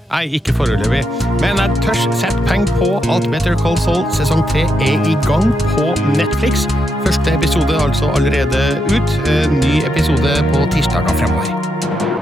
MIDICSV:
0, 0, Header, 1, 4, 480
1, 0, Start_track
1, 0, Key_signature, -5, "minor"
1, 0, Tempo, 731707
1, 311, Time_signature, 4, 2, 24, 8
1, 7986, End_track
2, 0, Start_track
2, 0, Title_t, "Analog synth pad"
2, 0, Program_c, 0, 89
2, 310, Note_on_c, 0, 49, 77
2, 310, Note_on_c, 0, 58, 72
2, 310, Note_on_c, 0, 65, 69
2, 310, Note_on_c, 0, 70, 84
2, 2211, Note_off_c, 0, 49, 0
2, 2211, Note_off_c, 0, 58, 0
2, 2211, Note_off_c, 0, 65, 0
2, 2211, Note_off_c, 0, 70, 0
2, 2231, Note_on_c, 0, 48, 75
2, 2231, Note_on_c, 0, 56, 67
2, 2232, Note_on_c, 0, 63, 69
2, 2232, Note_on_c, 0, 68, 85
2, 4132, Note_off_c, 0, 48, 0
2, 4132, Note_off_c, 0, 63, 0
2, 4151, Note_on_c, 0, 49, 77
2, 4152, Note_on_c, 0, 65, 72
2, 6045, Note_off_c, 0, 56, 0
2, 6045, Note_off_c, 0, 68, 0
2, 6052, Note_off_c, 0, 49, 0
2, 6071, Note_on_c, 0, 51, 74
2, 6072, Note_on_c, 0, 54, 74
2, 6072, Note_on_c, 0, 70, 83
2, 7965, Note_off_c, 0, 65, 0
2, 7972, Note_off_c, 0, 51, 0
2, 7972, Note_off_c, 0, 54, 0
2, 7972, Note_off_c, 0, 70, 0
2, 7986, End_track
3, 0, Start_track
3, 0, Title_t, "Picked electric bass"
3, 0, Program_c, 1, 34
3, 310, Note_on_c, 1, 34, 93
3, 490, Note_off_c, 1, 34, 0
3, 551, Note_on_c, 1, 34, 82
3, 640, Note_off_c, 1, 34, 0
3, 790, Note_on_c, 1, 34, 96
3, 970, Note_off_c, 1, 34, 0
3, 1030, Note_on_c, 1, 34, 90
3, 1209, Note_off_c, 1, 34, 0
3, 1270, Note_on_c, 1, 46, 91
3, 1450, Note_off_c, 1, 46, 0
3, 1510, Note_on_c, 1, 34, 95
3, 1689, Note_off_c, 1, 34, 0
3, 1749, Note_on_c, 1, 34, 78
3, 1840, Note_off_c, 1, 34, 0
3, 1989, Note_on_c, 1, 46, 82
3, 2169, Note_off_c, 1, 46, 0
3, 2229, Note_on_c, 1, 32, 93
3, 2409, Note_off_c, 1, 32, 0
3, 2471, Note_on_c, 1, 32, 83
3, 2560, Note_off_c, 1, 32, 0
3, 2711, Note_on_c, 1, 32, 95
3, 2890, Note_off_c, 1, 32, 0
3, 2951, Note_on_c, 1, 32, 88
3, 3130, Note_off_c, 1, 32, 0
3, 3190, Note_on_c, 1, 44, 90
3, 3369, Note_off_c, 1, 44, 0
3, 3430, Note_on_c, 1, 32, 95
3, 3610, Note_off_c, 1, 32, 0
3, 3669, Note_on_c, 1, 32, 80
3, 3760, Note_off_c, 1, 32, 0
3, 3910, Note_on_c, 1, 44, 78
3, 4090, Note_off_c, 1, 44, 0
3, 4150, Note_on_c, 1, 37, 95
3, 4329, Note_off_c, 1, 37, 0
3, 4390, Note_on_c, 1, 37, 85
3, 4480, Note_off_c, 1, 37, 0
3, 4630, Note_on_c, 1, 37, 94
3, 4810, Note_off_c, 1, 37, 0
3, 4871, Note_on_c, 1, 37, 91
3, 5050, Note_off_c, 1, 37, 0
3, 5111, Note_on_c, 1, 32, 91
3, 5290, Note_off_c, 1, 32, 0
3, 5351, Note_on_c, 1, 37, 96
3, 5530, Note_off_c, 1, 37, 0
3, 5591, Note_on_c, 1, 37, 81
3, 5680, Note_off_c, 1, 37, 0
3, 5831, Note_on_c, 1, 32, 83
3, 6010, Note_off_c, 1, 32, 0
3, 6071, Note_on_c, 1, 39, 95
3, 6250, Note_off_c, 1, 39, 0
3, 6311, Note_on_c, 1, 39, 86
3, 6400, Note_off_c, 1, 39, 0
3, 6550, Note_on_c, 1, 39, 97
3, 6730, Note_off_c, 1, 39, 0
3, 6790, Note_on_c, 1, 39, 92
3, 6970, Note_off_c, 1, 39, 0
3, 7031, Note_on_c, 1, 34, 90
3, 7210, Note_off_c, 1, 34, 0
3, 7271, Note_on_c, 1, 39, 97
3, 7450, Note_off_c, 1, 39, 0
3, 7986, End_track
4, 0, Start_track
4, 0, Title_t, "Drums"
4, 311, Note_on_c, 9, 42, 65
4, 376, Note_off_c, 9, 42, 0
4, 431, Note_on_c, 9, 42, 37
4, 497, Note_off_c, 9, 42, 0
4, 551, Note_on_c, 9, 42, 89
4, 616, Note_off_c, 9, 42, 0
4, 671, Note_on_c, 9, 42, 38
4, 737, Note_off_c, 9, 42, 0
4, 790, Note_on_c, 9, 42, 61
4, 856, Note_off_c, 9, 42, 0
4, 911, Note_on_c, 9, 42, 39
4, 977, Note_off_c, 9, 42, 0
4, 1030, Note_on_c, 9, 42, 86
4, 1095, Note_off_c, 9, 42, 0
4, 1151, Note_on_c, 9, 42, 39
4, 1216, Note_off_c, 9, 42, 0
4, 1270, Note_on_c, 9, 42, 64
4, 1336, Note_off_c, 9, 42, 0
4, 1391, Note_on_c, 9, 42, 41
4, 1456, Note_off_c, 9, 42, 0
4, 1510, Note_on_c, 9, 42, 90
4, 1576, Note_off_c, 9, 42, 0
4, 1631, Note_on_c, 9, 42, 38
4, 1696, Note_off_c, 9, 42, 0
4, 1750, Note_on_c, 9, 42, 66
4, 1816, Note_off_c, 9, 42, 0
4, 1870, Note_on_c, 9, 42, 39
4, 1936, Note_off_c, 9, 42, 0
4, 1990, Note_on_c, 9, 42, 93
4, 2056, Note_off_c, 9, 42, 0
4, 2110, Note_on_c, 9, 42, 40
4, 2176, Note_off_c, 9, 42, 0
4, 2230, Note_on_c, 9, 42, 65
4, 2295, Note_off_c, 9, 42, 0
4, 2350, Note_on_c, 9, 42, 40
4, 2416, Note_off_c, 9, 42, 0
4, 2470, Note_on_c, 9, 42, 95
4, 2535, Note_off_c, 9, 42, 0
4, 2590, Note_on_c, 9, 42, 38
4, 2656, Note_off_c, 9, 42, 0
4, 2711, Note_on_c, 9, 42, 66
4, 2777, Note_off_c, 9, 42, 0
4, 2831, Note_on_c, 9, 42, 40
4, 2896, Note_off_c, 9, 42, 0
4, 2950, Note_on_c, 9, 42, 82
4, 3016, Note_off_c, 9, 42, 0
4, 3070, Note_on_c, 9, 42, 38
4, 3136, Note_off_c, 9, 42, 0
4, 3190, Note_on_c, 9, 42, 65
4, 3256, Note_off_c, 9, 42, 0
4, 3310, Note_on_c, 9, 42, 41
4, 3376, Note_off_c, 9, 42, 0
4, 3430, Note_on_c, 9, 42, 92
4, 3496, Note_off_c, 9, 42, 0
4, 3552, Note_on_c, 9, 42, 37
4, 3617, Note_off_c, 9, 42, 0
4, 3671, Note_on_c, 9, 42, 65
4, 3737, Note_off_c, 9, 42, 0
4, 3791, Note_on_c, 9, 42, 40
4, 3857, Note_off_c, 9, 42, 0
4, 3911, Note_on_c, 9, 42, 96
4, 3977, Note_off_c, 9, 42, 0
4, 4032, Note_on_c, 9, 42, 42
4, 4097, Note_off_c, 9, 42, 0
4, 4151, Note_on_c, 9, 42, 62
4, 4217, Note_off_c, 9, 42, 0
4, 4271, Note_on_c, 9, 42, 39
4, 4337, Note_off_c, 9, 42, 0
4, 4391, Note_on_c, 9, 42, 90
4, 4457, Note_off_c, 9, 42, 0
4, 4511, Note_on_c, 9, 42, 39
4, 4577, Note_off_c, 9, 42, 0
4, 4632, Note_on_c, 9, 42, 66
4, 4697, Note_off_c, 9, 42, 0
4, 4752, Note_on_c, 9, 42, 41
4, 4817, Note_off_c, 9, 42, 0
4, 4872, Note_on_c, 9, 42, 84
4, 4938, Note_off_c, 9, 42, 0
4, 4992, Note_on_c, 9, 42, 38
4, 5058, Note_off_c, 9, 42, 0
4, 5112, Note_on_c, 9, 42, 67
4, 5178, Note_off_c, 9, 42, 0
4, 5232, Note_on_c, 9, 42, 40
4, 5297, Note_off_c, 9, 42, 0
4, 5352, Note_on_c, 9, 42, 90
4, 5417, Note_off_c, 9, 42, 0
4, 5471, Note_on_c, 9, 42, 36
4, 5537, Note_off_c, 9, 42, 0
4, 5592, Note_on_c, 9, 42, 66
4, 5657, Note_off_c, 9, 42, 0
4, 5711, Note_on_c, 9, 42, 38
4, 5777, Note_off_c, 9, 42, 0
4, 5831, Note_on_c, 9, 42, 93
4, 5897, Note_off_c, 9, 42, 0
4, 5951, Note_on_c, 9, 42, 40
4, 6017, Note_off_c, 9, 42, 0
4, 6071, Note_on_c, 9, 42, 60
4, 6136, Note_off_c, 9, 42, 0
4, 6190, Note_on_c, 9, 42, 39
4, 6256, Note_off_c, 9, 42, 0
4, 6310, Note_on_c, 9, 42, 89
4, 6376, Note_off_c, 9, 42, 0
4, 6431, Note_on_c, 9, 42, 37
4, 6497, Note_off_c, 9, 42, 0
4, 6551, Note_on_c, 9, 42, 64
4, 6616, Note_off_c, 9, 42, 0
4, 6671, Note_on_c, 9, 42, 37
4, 6737, Note_off_c, 9, 42, 0
4, 6791, Note_on_c, 9, 42, 82
4, 6857, Note_off_c, 9, 42, 0
4, 6912, Note_on_c, 9, 42, 37
4, 6977, Note_off_c, 9, 42, 0
4, 7032, Note_on_c, 9, 42, 62
4, 7097, Note_off_c, 9, 42, 0
4, 7151, Note_on_c, 9, 42, 38
4, 7217, Note_off_c, 9, 42, 0
4, 7271, Note_on_c, 9, 42, 84
4, 7337, Note_off_c, 9, 42, 0
4, 7392, Note_on_c, 9, 42, 35
4, 7458, Note_off_c, 9, 42, 0
4, 7512, Note_on_c, 9, 42, 61
4, 7578, Note_off_c, 9, 42, 0
4, 7632, Note_on_c, 9, 42, 38
4, 7698, Note_off_c, 9, 42, 0
4, 7751, Note_on_c, 9, 42, 89
4, 7817, Note_off_c, 9, 42, 0
4, 7871, Note_on_c, 9, 42, 38
4, 7937, Note_off_c, 9, 42, 0
4, 7986, End_track
0, 0, End_of_file